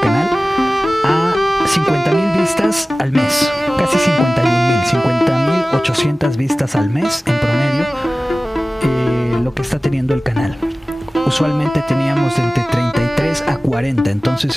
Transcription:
0.06 0.27 D4 medium
0.06 0.36 F4 medium
0.32 0.53 F4 medium
0.32 0.87 G4 medium
0.58 0.79 C4 medium
0.84 1.05 E4 medium
0.84 1.36 A4 loud
1.09 1.30 F4 medium
1.35 1.56 G4 medium
1.35 1.90 G4 loud
1.60 1.82 E4 medium
1.86 2.13 F4 medium
1.86 2.08 G4 medium
2.12 2.86 E4 medium
2.12 2.33 G4 medium
2.38 2.59 F4 medium
2.64 2.85 E4 medium
2.90 3.11 D4 medium
3.15 3.36 C4 loud
3.15 3.70 D4 medium
3.41 3.62 D4 medium
3.67 3.95 C4 medium
3.67 3.88 D4 medium
3.92 4.21 D4 loud
3.92 4.14 F4 medium
4.18 4.39 C4 medium
4.18 4.44 E4 medium
4.44 4.65 E4 medium
4.44 4.97 F4 loud
4.70 4.91 F4 medium
4.95 6.24 E4 medium
4.95 5.16 G4 medium
5.21 5.42 E4 medium
5.47 5.68 G4 medium
5.73 5.94 G4 medium
5.98 6.20 F4 medium
6.24 6.45 E4 medium
6.50 6.71 D4 medium
6.76 6.97 D4 medium
7.02 7.23 E4 medium
7.02 7.15 E4 medium
7.27 7.94 D4 medium
7.27 7.48 E4 medium
7.53 7.74 E4 medium
7.79 8.00 D4 medium
7.93 8.08 C4 medium
8.04 8.47 B3 medium
8.04 8.26 E4 medium
8.30 8.51 F4 medium
8.45 8.57 A3 medium
8.56 9.56 A3 medium
8.56 8.77 E4 medium
8.82 9.03 F4 medium
9.07 9.28 E4 medium
9.33 9.54 F4 medium
9.59 9.80 G4 medium
9.84 10.06 F4 medium
10.11 10.32 A4 medium
10.36 10.58 D4 medium
10.62 10.84 E4 medium
10.88 11.10 E4 medium
11.15 11.67 C4 medium
11.15 11.36 E4 medium
11.40 11.61 D4 medium
11.65 11.87 E4 medium
11.65 12.18 E4 medium
11.91 12.12 F4 medium
12.17 12.38 E4 medium
12.17 12.69 F4 medium
12.43 12.65 F4 medium
12.67 12.93 E4 medium
12.67 12.90 E4 medium
12.94 13.68 D4 medium
12.94 13.16 F4 medium
13.21 13.42 G4 medium
13.47 13.68 F4 medium
13.73 13.94 A4 medium
13.98 14.19 D4 medium
14.23 14.45 E4 medium
14.23 14.37 E4 medium

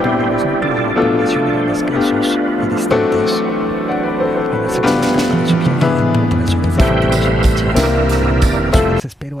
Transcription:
0.00 1.00 C3 medium
0.00 0.92 G3 medium
0.00 0.99 G3 medium
0.00 0.96 B3 medium
0.00 1.00 C4 medium
0.00 0.93 D4 medium
0.00 0.97 D4 soft
0.00 0.06 E4 medium
0.00 0.61 E4 medium
0.00 0.60 G4 medium
0.00 0.99 G4 medium
0.00 0.28 C5 loud
0.06 0.69 E4 medium
0.62 1.57 F4 medium
0.62 1.57 A4 medium
0.62 1.63 D5 loud
0.96 1.90 B2 medium
0.96 1.90 F3 medium
0.96 1.90 A3 medium
0.96 1.62 A3 medium
0.96 1.62 B3 medium
0.96 1.90 D4 medium
0.96 1.63 D4 medium
0.96 1.63 F4 medium
0.96 1.63 A4 medium
1.57 1.73 C5 medium
1.91 2.60 A3 medium
1.91 2.60 B3 medium
1.91 2.57 D4 medium
1.91 2.87 F4 medium
1.91 2.61 B4 medium
1.95 2.60 D4 medium
1.95 2.60 F4 medium
1.95 2.60 G4 medium
2.58 2.87 F3 soft
2.58 2.88 A3 soft
2.58 2.88 D4 medium
2.90 4.50 E3 medium
2.90 4.51 F#3 medium
2.90 3.56 A3 loud
2.90 3.56 C4 loud
2.90 4.52 C4 medium
2.90 3.57 D4 loud
2.90 3.57 F#4 loud
2.90 3.57 A4 loud
3.88 4.02 D5 medium
3.88 4.04 F#5 medium
4.03 4.20 B4 medium
4.03 4.19 D5 medium
4.20 4.35 A4 medium
4.20 4.35 C5 medium
4.36 4.52 A4 medium
4.36 4.52 C5 medium
4.52 4.81 E3 soft
4.52 4.82 F#3 soft
4.52 4.82 C4 medium
4.52 4.68 B4 medium
4.68 5.00 F#4 medium
4.68 4.99 A4 medium
4.83 5.78 G2 medium
4.83 5.78 F3 medium
4.83 5.78 A3 medium
4.83 5.50 B3 loud
4.83 5.79 B3 medium
4.83 5.50 D4 loud
4.83 5.50 F4 medium
4.83 5.50 G4 medium
4.83 5.50 B4 loud
4.83 snare medium
5.02 snare soft
5.18 snare medium
5.33 high tom medium
5.49 high tom medium
5.66 mid tom medium
5.80 6.24 D3 soft
5.80 6.75 E3 medium
5.80 6.25 G#3 soft
5.80 6.47 B3 medium
5.80 6.25 B3 soft
5.80 6.47 D4 medium
5.80 6.47 E4 medium
5.80 6.48 G#4 medium
5.80 6.48 B4 loud
5.80 mid tom medium
5.99 mid tom medium
6.15 mid tom medium
6.31 floor tom medium
6.48 floor tom medium
6.64 floor tom medium
6.77 7.73 A1 medium
6.77 7.72 A2 medium
6.77 7.71 C3 soft
6.77 7.72 G3 soft
6.77 7.44 A3 medium
6.77 7.44 C4 medium
6.77 7.44 E4 medium
6.77 7.45 G4 medium
6.77 7.45 A4 medium
6.77 7.72 B4 medium
6.77 7.72 C5 medium
6.77 7.46 E5 medium
6.77 kick loud
6.77 closed hi-hat medium
6.81 7.14 G5 loud
7.12 7.47 F5 medium
7.12 closed hi-hat soft
7.12 tambourine medium
7.43 kick medium
7.43 closed hi-hat medium
7.43 tambourine soft
7.47 7.72 E5 medium
7.69 7.76 F5 medium
7.74 8.42 C2 loud
7.74 8.69 C3 medium
7.74 8.70 E3 medium
7.74 8.41 A#3 medium
7.74 8.70 A#3 soft
7.74 8.41 C4 medium
7.74 8.70 D4 medium
7.74 8.41 E4 medium
7.74 8.41 G4 medium
7.74 8.70 G4 medium
7.74 8.42 A#4 medium
7.74 8.70 A#4 medium
7.74 snare loud
7.74 closed hi-hat medium
7.74 tambourine medium
7.79 8.44 E5 medium
8.10 snare soft
8.10 closed hi-hat medium
8.42 8.72 E1 medium
8.42 8.56 D5 medium
8.42 kick medium
8.42 closed hi-hat medium
8.42 tambourine medium
8.72 9.00 F1 loud
8.72 9.00 G3 medium
8.72 9.00 A3 medium
8.72 9.00 C4 medium
8.72 9.00 E4 medium
8.72 9.00 F4 medium
8.72 9.00 A4 medium
8.72 9.00 C5 medium
8.72 9.00 E5 medium
8.72 kick loud
8.72 closed hi-hat loud

